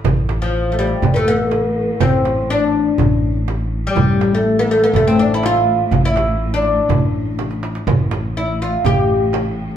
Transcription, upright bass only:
\new Staff \with { instrumentName = "Upright bass" } { \clef bass \time 4/4 \tempo 4 = 123 a,,2 a,,2 | a,,2 a,,2 | a,,2 a,,2 | a,,2 a,,2 |
a,,2 a,,2 | }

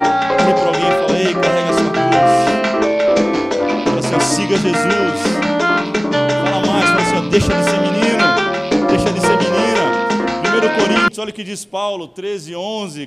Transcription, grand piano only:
\new Staff \with { instrumentName = "Grand piano" } { \time 4/4 \key c \minor \tempo 4 = 173 << { r2. f''8 ees''8 | r1 | r1 | r1 |
r1 | r1 | r1 | r1 | } \\ { r8. <des' aes' c''>16 r16 <des' aes' c''>8. r16 <des' f' g'>4 r8 <des' f' g'>16 | r8. <a e' g'>16 r16 <a e' g'>8. r16 <a e' g'>4 r8 <a e' g'>16 | r8. <c' e' f' g'>16 r16 <c' e' f' g'>8. r16 <b d' f'>4 r8 <b d' f'>16 | r16 <bes d' ees'>8. r16 <bes d' ees'>8. r16 <bes d' ees'>8. r16 <bes d' ees'>8. |
r16 <ees g a d'>8. r16 <ees g a d'>8. r16 <ees g a d'>8. r16 <ees g a d'>8. | r16 <a c' d'>8. r16 <a c' d'>8. r16 <a c' d'>8. r16 <a c' f'>8. | r16 <g des' f'>8. r16 <g des' f'>8. r16 <g des' f'>8. r16 <g des' f'>8. | r16 <bes c' f'>8. r16 <bes c' f'>8. r16 <bes c' f'>8. r16 <bes c' f'>8. | } >> }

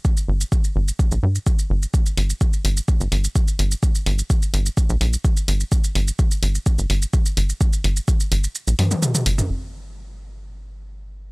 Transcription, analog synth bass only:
\new Staff \with { instrumentName = "Analog synth bass" } { \clef bass \time 4/4 \key g \minor \tempo 4 = 127 r8 g,,16 r8. g,,16 r8 bes,,16 g,16 r8. g,,16 r16 | r8 g,,16 r8. g,,16 r8 g,,16 g,,16 r8. g,,16 r16 | r8 g,,16 r8. g,,16 r8 bes,,16 bes,,16 r8. g,,16 r16 | r8 g,,16 r8. g,,16 r8 g,,16 g,,16 r8. g,,16 r16 |
r8 g,,16 r8. g,,16 r8 bes,,16 g,16 r8. g,,16 r16 | g,,1 | }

